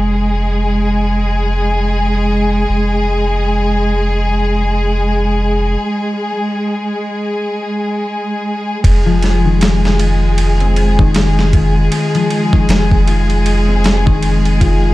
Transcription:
0.00 2.66 F1 medium
0.00 8.82 G#3 medium
0.00 8.82 G#4 medium
2.69 5.77 F1 medium
8.83 11.89 F1 loud
8.83 14.93 G#3 medium
8.83 14.93 G#4 medium
8.83 kick loud
8.83 ride medium
9.06 9.47 F3 medium
9.22 snare soft
9.22 ride medium
9.45 10.98 D#3 medium
9.61 snare loud
9.61 ride medium
9.85 snare medium
9.99 11.53 F4 medium
9.99 ride medium
10.38 ride medium
10.60 13.60 C4 medium
10.60 ride soft
10.76 ride medium
10.99 12.51 D#3 loud
10.99 kick loud
11.14 snare loud
11.14 ride medium
11.39 snare soft
11.53 13.07 F4 medium
11.53 kick medium
11.53 ride medium
11.92 ride medium
12.14 12.55 F3 medium
12.14 ride soft
12.30 ride medium
12.53 14.04 D#3 medium
12.53 kick medium
12.68 14.93 F1 medium
12.68 snare loud
12.68 ride medium
12.91 kick loud
13.07 14.60 F4 medium
13.07 ride medium
13.30 ride soft
13.46 ride medium
13.68 14.93 C4 medium
13.84 snare loud
13.84 ride medium
14.05 14.93 D#3 loud
14.05 kick loud
14.23 ride medium
14.45 ride soft
14.60 14.93 F4 medium
14.60 kick loud
14.60 ride medium

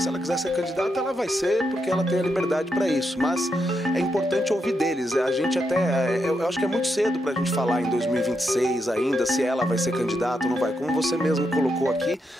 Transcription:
0.00 0.30 C4 medium
0.00 0.14 A4 medium
0.30 0.79 G5 medium
0.47 0.79 C5 medium
0.63 1.11 F5 medium
0.79 1.11 G4 medium
0.95 1.43 G5 medium
1.28 1.60 G4 medium
1.44 1.92 C5 medium
1.60 1.92 C4 medium
1.76 2.08 E5 medium
1.92 2.24 F3 medium
2.07 2.56 C5 medium
2.24 2.72 G4 medium
2.40 2.72 F4 medium
2.72 3.04 C4 medium
2.89 3.36 C5 medium
3.20 3.52 C4 medium
3.36 3.84 F4 medium
3.52 3.84 F3 medium
3.69 4.01 A4 medium
3.85 4.17 C4 medium
4.01 4.48 G5 medium
4.17 4.64 D5 medium
4.32 4.64 C5 medium
4.64 4.96 G4 medium
4.80 5.28 G5 medium
5.12 5.44 G4 medium
5.28 5.76 C5 medium
5.44 5.76 C4 medium
5.60 5.92 E5 medium
5.76 6.08 F3 medium
5.92 6.40 C5 medium
6.08 6.56 G4 medium
6.24 6.56 F4 medium
6.57 6.89 C4 medium
6.73 7.21 C5 medium
7.05 7.37 C4 medium
7.36 7.68 F3 medium
7.52 7.84 A4 medium
7.68 8.00 C4 medium
7.85 8.33 G5 medium
8.01 8.49 D5 medium
8.16 8.48 C5 medium
8.48 8.80 G4 medium
8.64 9.13 G5 medium
8.96 9.29 G4 medium
9.13 9.61 C5 medium
9.29 9.61 C4 medium
9.62 9.93 F3 medium
9.78 10.25 C5 medium
9.93 10.41 G4 medium
10.08 10.41 F4 medium
10.41 10.73 C4 medium
10.56 11.05 C5 medium
10.89 11.21 C4 medium
11.04 11.53 F4 medium
11.20 11.53 F3 medium
11.37 11.69 A4 medium
11.52 11.85 C4 medium
11.69 12.14 G5 medium
11.86 12.14 D5 medium
12.01 12.14 C5 medium

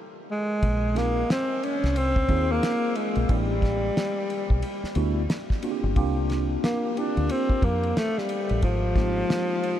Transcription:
0.31 0.99 G#3 medium
0.63 1.23 A#1 loud
0.63 kick loud
0.63 ride medium
0.95 1.21 A#3 medium
0.95 1.30 A#3 loud
0.95 1.21 C4 medium
0.95 1.22 D#4 medium
0.95 1.22 F4 medium
0.95 1.22 G#4 medium
0.95 snare soft
0.95 ride medium
1.30 1.65 C4 medium
1.30 snare loud
1.30 hi-hat pedal soft
1.30 ride medium
1.63 1.99 C#4 medium
1.63 ride soft
1.84 2.25 C2 medium
1.84 snare soft
1.84 ride soft
1.96 2.53 C4 loud
1.96 ride medium
2.16 kick medium
2.29 2.59 D#2 medium
2.29 3.24 A#3 medium
2.29 3.24 C4 medium
2.29 3.24 D#4 medium
2.29 3.24 F4 medium
2.29 3.25 G#4 medium
2.29 kick medium
2.29 ride medium
2.52 2.98 A#3 loud
2.63 snare loud
2.63 hi-hat pedal medium
2.63 ride medium
2.95 3.30 G#3 medium
2.95 ride medium
3.15 3.28 A#1 medium
3.15 ride soft
3.29 3.89 A1 loud
3.29 5.26 G3 loud
3.29 3.55 A3 medium
3.29 3.55 B3 medium
3.29 3.55 D4 medium
3.29 3.55 E4 medium
3.29 3.56 G4 medium
3.29 kick loud
3.29 ride medium
3.62 kick medium
3.62 snare soft
3.62 ride soft
3.97 snare loud
3.97 hi-hat pedal medium
3.97 ride medium
4.30 ride soft
4.50 4.61 B1 medium
4.50 kick medium
4.62 ride medium
4.83 muted fingered electric bass stroke soft
4.83 snare soft
4.95 5.26 D2 medium
4.95 5.22 A3 medium
4.95 5.22 B3 medium
4.95 5.22 D4 medium
4.95 5.22 E4 medium
4.95 5.22 F#4 medium
4.95 ride medium
5.30 snare loud
5.30 hi-hat pedal medium
5.30 ride medium
5.50 kick medium
5.50 snare soft
5.62 5.95 A#3 medium
5.62 5.95 C4 medium
5.62 5.95 D4 medium
5.62 5.95 F4 medium
5.62 5.71 F#4 medium
5.62 ride medium
5.71 5.96 G4 medium
5.83 5.95 G1 medium
5.96 6.56 C2 loud
5.96 6.91 A#3 medium
5.96 6.91 C4 medium
5.96 6.91 D4 medium
5.96 6.91 F4 medium
5.96 6.92 G4 loud
5.96 kick loud
5.96 ride medium
6.29 snare soft
6.29 ride soft
6.64 7.00 A#3 medium
6.64 snare loud
6.64 hi-hat pedal medium
6.64 ride medium
6.95 7.91 A#3 medium
6.95 7.91 C4 medium
6.95 7.91 D4 medium
6.95 7.33 D4 medium
6.95 7.05 E4 medium
6.95 7.92 G4 medium
6.95 ride medium
7.03 7.95 F4 medium
7.17 7.28 D2 medium
7.17 ride soft
7.29 7.67 C4 loud
7.29 ride medium
7.50 muted fingered electric bass stroke soft
7.50 kick medium
7.62 7.92 F2 loud
7.62 7.99 A#3 medium
7.62 kick medium
7.62 ride medium
7.83 ride soft
7.97 8.20 A3 loud
7.97 snare loud
7.97 hi-hat pedal medium
7.97 ride medium
8.18 8.63 G3 medium
8.18 snare soft
8.29 ride medium
8.49 8.62 A1 medium
8.49 ride soft
8.62 9.23 G#1 loud
8.62 9.80 F3 loud
8.62 kick loud
8.62 ride medium
8.95 9.80 G#3 medium
8.95 9.80 A#3 medium
8.95 9.80 C4 medium
8.95 9.80 D#4 medium
8.95 9.80 G4 medium
8.95 kick medium
8.95 snare soft
8.95 ride soft
9.30 snare loud
9.30 hi-hat pedal soft
9.30 ride medium
9.63 ride medium

